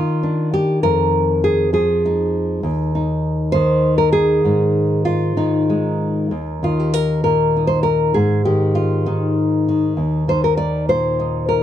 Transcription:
Already playing: D#3 D4 F4
0.23 D4
0.54 G4
0.83 F2 A#4
1.44 G#4
1.73 F3 G#4
2.05 D#4
2.63 D#2
2.95 D#4
3.52 D#3 C5
3.98 A#4
4.13 G#4
4.44 G#2 D#4
5.05 F4
5.37 D#3 D#4
5.70 G#3
6.31 D#2
6.63 D#3 F4
6.79 G4
6.94 A#4
7.24 A#2 A#4
7.57 D#4
7.67 C5
7.83 A#4
8.14 G#2 G#4
8.45 D#3 G4
8.75 F4
9.06 D#3 D#4
9.68 D#3
9.97 D#2
10.28 D#3 C5
10.44 A#4
10.57 D5
10.89 A#2 C5
11.20 D#4
11.49 A#4

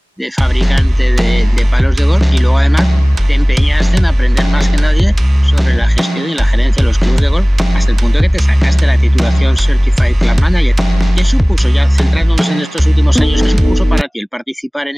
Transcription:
0.38 F#1, kick, ride
0.61 snare
0.78 kick, ride
1.18 snare, ride
1.58 ride
1.79 kick
1.97 C#2, ride
2.21 snare
2.37 ride
2.77 snare, ride
3.17 F#1, ride
3.57 F#1, kick, ride
3.80 snare
3.97 kick, ride
4.37 snare, ride
4.61 snare
4.78 ride
5.00 kick
5.17 C#2, ride
5.58 snare, ride
5.80 A1
5.98 snare, ride
6.38 F#1, ride
6.78 F#1, kick, ride
7.01 snare
7.18 kick, ride
7.58 snare, ride
7.98 ride
8.20 kick
8.38 C#2, ride
8.62 snare
8.79 ride
9.18 snare, ride
9.58 F#1, ride
9.98 F#1, kick, ride
10.21 snare
10.38 kick, ride
10.77 snare, ride
11.01 snare
11.18 ride
11.40 kick
11.58 C#2, ride
11.98 snare, ride
12.20 A1
12.38 snare, ride
12.78 C#2, ride
13.15 F#1 B3 D#4, kick, ride
13.22 A4
13.41 snare
13.58 kick, ride
13.97 ride

